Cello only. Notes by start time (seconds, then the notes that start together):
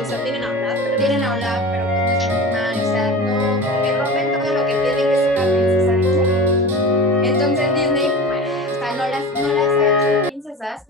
Already playing: C3
0.10 A#2
0.97 G#2
1.42 F#2
2.30 A#2
2.74 G#2
3.17 G#2
3.61 C3
4.06 C#3
5.37 F#2
6.68 G#2
7.56 C3
8.01 C#3
9.35 C#3